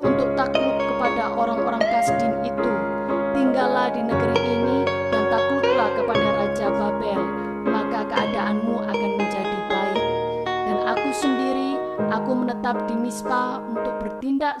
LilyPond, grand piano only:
<<
  \new Staff \with { instrumentName = "Grand piano" } { \time 4/4 \key des \major \tempo 4 = 118 << { r1 | r2 r8 <c'' f''>16 <bes' ees''>16 <aes' des'' aes''>16 <bes' ees''>8 <c'' f''>16~ | <c'' f''>16 r2. r8. | r1 |
r1 | r1 | r1 | } \\ { <des' f' aes' des''>4 <des' f' aes' bes'>4 <des' f' aes' des''>4 <des' f' aes' des''>4 | <des' f' aes' des''>4 <des' f' aes' bes'>4 <des' f' aes' des''>4 r4 | <des' ges' bes' des''>4 <des' ges' bes' c''>4 <des' ges' bes' des''>4 <des' ges' bes' c''>4 | <des' f' aes' des''>4 <des' f' aes' bes'>4 <des' f' aes' des''>4 <des' f' aes' c''>4 |
<ees' f' aes' des''>4 <ees' f' aes' des''>4 <ees' f' aes' c''>4 <ees' f' aes' des''>8 <ees' ges' bes' ees''>8~ | <ees' ges' bes' ees''>8 r8 <ees' ges' bes' ees''>4 <ees' ges' bes' ges''>4 <ees' ges' bes' ees''>8 <ees' aes' bes' c''>8~ | <ees' aes' bes' c''>8 r8 <ees' aes' bes' c''>4 <ees' aes' bes' c''>4 <ees' aes' bes' c''>4 | } >> }
  \new Staff \with { instrumentName = "Grand piano" } { \clef bass \time 4/4 \key des \major <des, aes,>1 | <des, aes,>1 | <ges, des>1 | <des, aes,>1 |
<des, aes,>2.~ <des, aes,>8 <ees, bes,>8~ | <ees, bes,>2.~ <ees, bes,>8 <aes, ees>8~ | <aes, ees>2.~ <aes, ees>8 r8 | }
>>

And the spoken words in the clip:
untuk takluk kepada orang-orang Kasdim itu. Tinggallah di negeri ini dan takluklah kepada Raja Babel, maka keadaanmu akan menjadi baik. Dan aku sendiri Aku menetap di Mispa untuk bertindak